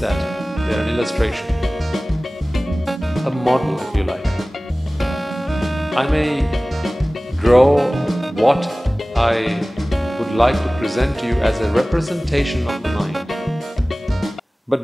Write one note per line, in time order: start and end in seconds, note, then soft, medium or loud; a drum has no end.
0.09 0.22 D#2 loud
0.09 0.31 F3 medium
0.09 0.31 F#3 medium
0.09 0.32 A#3 medium
0.09 0.32 C#4 medium
0.09 0.58 C#4 loud
0.09 0.38 F#4 medium
0.09 0.39 C#5 medium
0.09 0.39 D#5 medium
0.09 kick loud
0.09 closed hi-hat medium
0.26 snare soft
0.39 1.25 F3 medium
0.39 1.26 F#3 medium
0.39 1.26 A#3 medium
0.39 1.26 D#4 medium
0.39 closed hi-hat medium
0.56 0.67 C#2 medium
0.56 0.66 F#3 medium
0.56 0.66 D#4 medium
0.56 1.03 D#4 loud
0.56 0.66 A#4 medium
0.56 muted clean electric guitar stroke soft
0.56 snare soft
0.71 0.94 D#2 medium
0.71 muted clean electric guitar stroke soft
0.71 snare loud
0.71 closed hi-hat medium
0.88 muted clean electric guitar stroke medium
1.01 1.12 F#3 medium
1.01 1.34 C#4 medium
1.01 1.12 D#4 medium
1.01 1.20 F#4 medium
1.01 1.11 A#4 medium
1.01 1.18 C#5 medium
1.01 1.17 D#5 medium
1.01 open hi-hat soft
1.18 1.29 C#2 medium
1.18 muted clean electric guitar stroke soft
1.18 kick medium
1.31 1.42 F#3 medium
1.31 2.24 A#3 medium
1.31 1.42 D#4 medium
1.31 1.42 A#4 medium
1.31 muted clean electric guitar stroke soft
1.31 closed hi-hat medium
1.49 1.60 D#2 medium
1.49 muted clean electric guitar stroke medium
1.49 kick medium
1.63 1.81 F#4 loud
1.63 1.79 C#5 loud
1.63 1.78 D#5 loud
1.63 kick loud
1.63 snare soft
1.63 closed hi-hat medium
1.79 1.90 D#2 medium
1.79 1.98 F#3 medium
1.79 1.98 D#4 medium
1.79 1.99 A#4 loud
1.79 muted clean electric guitar stroke medium
1.93 2.12 F#4 medium
1.93 2.10 C#5 medium
1.93 2.09 D#5 medium
1.93 snare loud
1.93 closed hi-hat medium
2.09 2.20 D#3 loud
2.09 muted clean electric guitar stroke medium
2.09 kick medium
2.09 snare soft
2.24 2.39 F#4 medium
2.24 2.39 C#5 medium
2.24 2.39 D#5 medium
2.24 open hi-hat medium
2.40 2.51 D2 loud
2.40 muted clean electric guitar stroke soft
2.40 snare soft
2.54 2.77 F3 medium
2.54 2.77 F#3 medium
2.54 2.77 A#3 medium
2.54 2.77 C#4 medium
2.54 2.66 F4 medium
2.54 2.67 C5 medium
2.54 2.68 D5 medium
2.54 kick loud
2.54 closed hi-hat medium
2.66 2.83 F#4 medium
2.66 2.83 C#5 medium
2.66 2.84 D#5 medium
2.71 2.82 D#2 medium
2.71 snare soft
2.85 3.71 F3 medium
2.85 3.71 F#3 medium
2.85 3.71 A#3 medium
2.85 3.72 C#4 medium
2.85 2.94 C#4 loud
2.85 closed hi-hat medium
3.01 3.13 D#2 medium
3.01 3.10 F#3 medium
3.01 3.11 D#4 medium
3.01 3.35 D#4 medium
3.01 3.11 A#4 medium
3.01 muted clean electric guitar stroke medium
3.01 snare soft
3.16 3.28 D#3 medium
3.16 muted clean electric guitar stroke soft
3.16 snare loud
3.16 closed hi-hat medium
3.33 3.47 C#4 medium
3.33 muted clean electric guitar stroke soft
3.46 3.57 F#3 medium
3.46 4.05 A#3 medium
3.46 3.57 D#4 medium
3.46 3.65 F#4 medium
3.46 3.57 A#4 medium
3.46 3.63 C#5 medium
3.46 3.62 D#5 medium
3.46 muted fingered electric bass stroke soft
3.46 closed hi-hat medium
3.63 3.74 D#3 medium
3.63 muted clean electric guitar stroke medium
3.77 3.88 F#3 medium
3.77 3.88 D#4 medium
3.77 3.88 A#4 medium
3.77 muted clean electric guitar stroke soft
3.77 closed hi-hat medium
3.94 4.05 D#2 medium
3.94 muted clean electric guitar stroke medium
3.94 kick medium
4.08 4.23 F#4 medium
4.08 4.23 C#5 medium
4.08 4.24 D#5 medium
4.08 closed hi-hat medium
4.24 4.36 F#2 medium
4.24 4.44 F#3 loud
4.24 4.44 D#4 medium
4.24 4.38 F#4 soft
4.24 4.44 A#4 loud
4.24 4.38 C#5 medium
4.24 4.38 F5 medium
4.24 kick medium
4.24 snare soft
4.39 muted clean electric guitar stroke soft
4.39 snare loud
4.39 closed hi-hat medium
4.55 4.69 F#4 medium
4.55 4.70 C#5 medium
4.55 4.71 F5 medium
4.69 4.86 D#2 loud
4.69 muted clean electric guitar stroke soft
4.69 open hi-hat medium
4.86 5.00 D2 loud
4.86 muted clean electric guitar stroke medium
4.86 snare soft
5.00 5.13 D#2 loud
5.00 5.22 F3 medium
5.00 5.22 F#3 medium
5.00 5.23 A#3 medium
5.00 5.49 C#4 loud
5.00 5.23 C#4 medium
5.00 5.12 F4 medium
5.00 5.13 C5 medium
5.00 5.14 D5 loud
5.00 kick medium
5.00 closed hi-hat medium
5.12 5.29 F#4 medium
5.12 5.29 C#5 medium
5.12 5.30 D#5 loud
5.17 snare soft
5.30 6.16 F3 medium
5.30 6.17 F#3 medium
5.30 6.17 A#3 medium
5.30 6.17 C#4 medium
5.30 closed hi-hat medium
5.47 5.58 C#2 medium
5.47 5.56 F#3 medium
5.47 5.57 D#4 medium
5.47 5.94 D#4 loud
5.47 5.57 A#4 medium
5.47 muted clean electric guitar stroke soft
5.47 snare soft
5.61 5.85 D#2 medium
5.61 muted clean electric guitar stroke soft
5.61 snare loud
5.61 closed hi-hat medium
5.78 muted clean electric guitar stroke soft
5.92 6.03 F#3 medium
5.92 6.25 C#4 medium
5.92 6.03 D#4 medium
5.92 6.11 F#4 medium
5.92 6.03 A#4 medium
5.92 6.08 C#5 loud
5.92 6.07 D#5 medium
5.92 closed hi-hat medium
6.08 6.20 C#2 medium
6.08 muted clean electric guitar stroke soft
6.08 kick medium
6.23 6.34 F#3 medium
6.23 7.15 A#3 medium
6.23 6.33 D#4 medium
6.23 6.34 A#4 medium
6.23 muted clean electric guitar stroke soft
6.23 closed hi-hat medium
6.39 6.51 D#2 medium
6.39 muted clean electric guitar stroke soft
6.39 kick medium
6.53 6.72 F#4 loud
6.53 6.70 C#5 loud
6.53 6.68 D#5 loud
6.53 kick medium
6.53 snare soft
6.53 closed hi-hat medium
6.70 6.81 D#2 medium
6.70 6.90 F#3 loud
6.70 6.90 D#4 medium
6.70 6.90 A#4 loud
6.70 muted clean electric guitar stroke soft
6.84 7.03 F#4 medium
6.84 7.01 C#5 medium
6.84 6.99 D#5 medium
6.84 snare loud
6.84 closed hi-hat medium
7.00 7.11 D#3 loud
7.00 muted clean electric guitar stroke soft
7.00 kick medium
7.00 snare soft
7.15 7.30 F#4 medium
7.15 7.30 C#5 medium
7.15 7.30 D#5 medium
7.15 open hi-hat medium
7.31 7.43 E2 medium
7.31 muted clean electric guitar stroke soft
7.31 snare soft
7.45 7.58 F2 loud
7.45 7.68 F3 medium
7.45 7.68 G#3 medium
7.45 7.68 C4 medium
7.45 7.68 D#4 loud
7.45 7.57 G4 medium
7.45 7.58 B4 medium
7.45 7.59 D5 medium
7.45 kick loud
7.45 closed hi-hat medium
7.57 7.74 G#4 medium
7.57 7.74 C5 medium
7.57 7.75 D#5 medium
7.62 7.73 F2 loud
7.62 snare soft
7.76 8.62 F3 medium
7.76 8.62 G#3 medium
7.76 7.92 C4 medium
7.76 8.63 C4 medium
7.76 8.63 D#4 medium
7.76 closed hi-hat medium
7.92 8.04 C3 medium
7.92 8.02 F3 medium
7.92 8.21 D#4 medium
7.92 8.02 D#4 medium
7.92 8.02 G#4 medium
7.92 muted clean electric guitar stroke medium
7.92 snare soft
8.07 8.20 F3 medium
8.07 muted clean electric guitar stroke soft
8.07 snare loud
8.07 closed hi-hat medium
8.22 8.29 D#4 medium
8.22 muted clean electric guitar stroke soft
8.36 8.49 F3 medium
8.36 8.95 C4 medium
8.36 8.48 D#4 medium
8.36 8.57 G#4 medium
8.36 8.48 G#4 medium
8.36 8.54 C5 medium
8.36 8.53 D#5 medium
8.36 muted fingered electric bass stroke soft
8.36 closed hi-hat medium
8.54 8.65 F3 medium
8.54 muted clean electric guitar stroke soft
8.68 8.79 F3 medium
8.68 8.79 D#4 medium
8.68 8.79 G#4 medium
8.68 muted clean electric guitar stroke soft
8.68 closed hi-hat medium
8.85 8.96 G#2 medium
8.85 muted clean electric guitar stroke medium
8.85 kick medium
8.99 9.14 G#4 medium
8.99 9.15 C5 medium
8.99 9.15 D#5 medium
8.99 closed hi-hat medium
9.16 9.27 F2 medium
9.16 9.35 F3 medium
9.16 9.35 D#4 medium
9.16 9.35 G#4 loud
9.16 9.29 G#4 medium
9.16 9.29 C5 medium
9.16 9.29 F5 medium
9.16 kick medium
9.30 muted clean electric guitar stroke soft
9.30 snare medium
9.46 9.57 F3 loud
9.46 9.60 G#4 medium
9.46 9.61 C5 medium
9.46 9.62 F5 medium
9.46 snare medium
9.61 muted clean electric guitar stroke soft
9.61 snare medium
9.77 9.88 D2 medium
9.77 muted clean electric guitar stroke medium
9.77 snare medium
9.91 10.04 D#2 medium
9.91 10.13 F#3 medium
9.91 10.14 A#3 medium
9.91 10.14 C#4 medium
9.91 10.40 C#4 loud
9.91 10.14 F4 medium
9.91 10.20 F#4 medium
9.91 10.20 C#5 medium
9.91 10.21 D#5 medium
9.91 kick loud
9.91 closed hi-hat medium
10.08 snare soft
10.22 11.08 F#3 medium
10.22 11.08 A#3 medium
10.22 11.09 C#4 medium
10.22 11.09 F4 medium
10.22 closed hi-hat medium
10.38 10.50 C#2 medium
10.38 10.48 F#3 medium
10.38 10.48 D#4 medium
10.38 10.85 D#4 medium
10.38 10.48 A#4 medium
10.38 muted clean electric guitar stroke soft
10.38 snare soft
10.53 10.76 D#2 medium
10.53 muted clean electric guitar stroke soft
10.53 snare loud
10.53 closed hi-hat medium
10.69 muted clean electric guitar stroke soft
10.84 10.94 F#3 medium
10.84 11.14 C#4 medium
10.84 10.94 D#4 medium
10.84 11.02 F#4 medium
10.84 10.94 A#4 medium
10.84 11.00 C#5 medium
10.84 10.99 D#5 medium
10.84 closed hi-hat medium
11.00 11.11 C#2 medium
11.00 muted clean electric guitar stroke soft
11.00 kick medium
11.13 11.25 F#3 medium
11.13 12.03 A#3 medium
11.13 11.26 D#4 medium
11.13 11.26 A#4 medium
11.13 muted clean electric guitar stroke soft
11.13 closed hi-hat medium
11.30 11.42 D#2 medium
11.30 muted clean electric guitar stroke soft
11.30 kick medium
11.44 11.66 F#4 medium
11.44 11.61 C#5 loud
11.44 11.60 D#5 loud
11.44 kick medium
11.44 snare soft
11.44 closed hi-hat medium
11.61 11.73 D#2 medium
11.61 11.81 F#3 medium
11.61 11.81 D#4 loud
11.61 11.81 A#4 loud
11.61 muted clean electric guitar stroke soft
11.75 11.96 F#4 medium
11.75 11.92 C#5 medium
11.75 11.91 D#5 medium
11.75 snare loud
11.75 closed hi-hat medium
11.92 12.03 D#3 loud
11.92 muted clean electric guitar stroke medium
11.92 kick medium
11.92 snare soft
12.07 12.22 F#4 medium
12.07 12.22 C#5 medium
12.07 12.22 D#5 medium
12.07 open hi-hat medium
12.23 12.34 D2 medium
12.23 muted clean electric guitar stroke soft
12.23 snare soft
12.37 12.59 F#3 medium
12.37 12.60 A#3 medium
12.37 12.60 C#4 medium
12.37 12.66 F#4 medium
12.37 12.60 F#4 medium
12.37 12.67 C#5 medium
12.37 12.67 D#5 medium
12.37 kick loud
12.37 closed hi-hat medium
12.54 12.65 D#2 medium
12.54 snare soft
12.68 13.54 F#3 medium
12.68 13.55 A#3 medium
12.68 12.76 C#4 loud
12.68 13.55 C#4 medium
12.68 13.55 F4 medium
12.68 closed hi-hat medium
12.84 12.96 D#2 medium
12.84 12.94 F#3 medium
12.84 12.98 D#4 medium
12.84 12.94 D#4 medium
12.84 12.94 A#4 medium
12.84 muted clean electric guitar stroke soft
12.84 snare soft
12.99 13.11 D#3 medium
12.99 muted clean electric guitar stroke soft
12.99 snare loud
12.99 closed hi-hat medium
13.14 13.21 C#4 medium
13.14 muted clean electric guitar stroke soft
13.29 13.40 F#3 medium
13.29 13.87 A#3 medium
13.29 13.41 D#4 medium
13.29 13.48 F#4 medium
13.29 13.40 A#4 medium
13.29 13.47 C#5 medium
13.29 13.45 D#5 loud
13.29 muted fingered electric bass stroke soft
13.29 closed hi-hat medium
13.46 13.57 D#3 medium
13.46 muted clean electric guitar stroke soft
13.60 13.72 F#3 medium
13.60 13.72 D#4 medium
13.60 13.72 A#4 medium
13.60 muted clean electric guitar stroke soft
13.60 closed hi-hat medium
13.77 13.88 D#2 medium
13.77 muted clean electric guitar stroke medium
13.77 kick medium
13.91 14.10 F#4 medium
13.91 14.08 C#5 loud
13.91 14.07 D#5 loud
13.91 closed hi-hat medium
14.08 14.19 F#2 medium
14.08 14.28 F#3 medium
14.08 14.28 D#4 loud
14.08 14.28 A#4 loud
14.08 muted clean electric guitar stroke medium
14.08 kick medium
14.22 muted clean electric guitar stroke soft
14.22 snare loud
14.22 closed hi-hat medium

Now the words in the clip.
that, they're an illustration, a model, if you like. I may draw what I would like to present to you as a representation of the mind. But